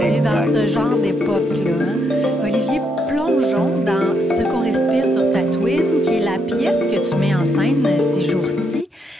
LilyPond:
<<
  \new Staff \with { instrumentName = "Kalimba" } { \time 12/8 \key f \major \tempo 4. = 136 << { <bes' c''>4 r8 a'4. bes'4 e'4 d'8 e'8~ | e'4 r8 g''4. a''4 d''4 c''8 d''8~ | d''4 r8 a'4. d''4 c''4. c''8~ | c''4 r8 a'4. d''4 bes'4. bes'8~ |
bes'4 r8 f'4. bes'4. r4. | } \\ { r8 d4 r8 f'4 r8 f'4 r8 d4 | r8 c'4 r8 e''4 r8 e''4 r8 c'4 | r8 f4 r8 a'4 r8 c'4 r8 c'4 | r8 f4 r8 a'4 r8 bes4 r8 bes4 |
r8 d4 r8 f'4 r8 f'4 r8 d4 | } >> }
  \new Staff \with { instrumentName = "Kalimba" } { \time 12/8 \key f \major << { d''8 r8 e'4. r8 a'4. a'4 f'8~ | f'8 r8 d''4. r8 g''4. r4 e''8~ | e''8 r8 g'4. f''8 g''4. e''4 d''8~ | d''8 r8 g'4. f''4 r4 d''4 c''8~ |
c''8 r8 e'4. d''8 a'4. f'4 e'8 | } \\ { d4 r8 d'4 d'4 r8 f'4 a4 | c'4 r8 c''4 c''4 r8 e''4 g'4 | f4 r8 f'4 f'8 r4 c'4 g'4 | f4 r8 f'4 f'8 r4 bes4 f'4 |
d4 r8 d'4 d'4 r8 f'4 a4 | } >> }
>>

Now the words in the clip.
est dans ce genre d'époque-là. hein. Olivier, plongeons dans Ce qu'on respire sur Tatooine, qui est la pièce que tu mets en scène ces jours-ci,